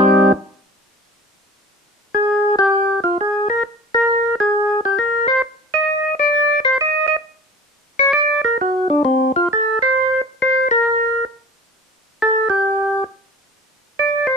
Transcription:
X:1
M:4/4
L:1/8
Q:"Swing" 1/4=134
K:Cdor
V:1 name="Tonewheel organ"
[G,CEG] z6 z | z _A2 G2 F A B | z B2 _A2 G B c | z e2 d2 c e e |
z3 _d =d B _G D | C F A c2 z c B- | B2 z4 A G- | G2 z4 d c |]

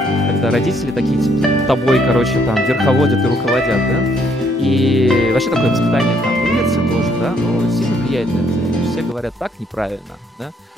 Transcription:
X:1
M:4/4
L:1/8
Q:1/4=131
K:Cmix
V:1 name="Clean electric guitar"
g2 z4 d2 | e3 e g3 e- | e2 z4 c2 | e2 d c d4- |
d6 z2 |]
V:2 name="Steel-string acoustic guitar"
[G,,D,G,=B,DG] [G,B,DG] [G,,D,G,B,DG] [G,B,DG] [G,B,DG] [G,B,DG] [G,,D,G,B,DG] [G,B,DG] | [C,G,CEG] [CEG] [C,G,CEG] [CEG] [G,CEG] [CEG] [C,G,CEG] [CEG] | [C,G,CEG] [CEG] [C,G,CEG] [CEG] [G,CEG] [CEG] [C,G,CEG] [CEG] | [B,,D,F,B,DB] [F,B,DB] [B,,D,F,B,DB] [F,B,DB] [F,B,DB] [F,B,DB] [B,,D,F,B,DB] [F,B,DB] |
[B,,D,F,B,DB] [F,B,DB] [B,,D,F,B,DB] [F,B,DB] [F,B,DB] [F,B,DB] [B,,D,F,B,DB] [F,B,DB] |]
V:3 name="Tuba" clef=bass
G,,,4 D,,4 | C,,4 G,,3 z | C,,4 G,,4 | B,,,4 F,,,4 |
B,,,3 z F,,,4 |]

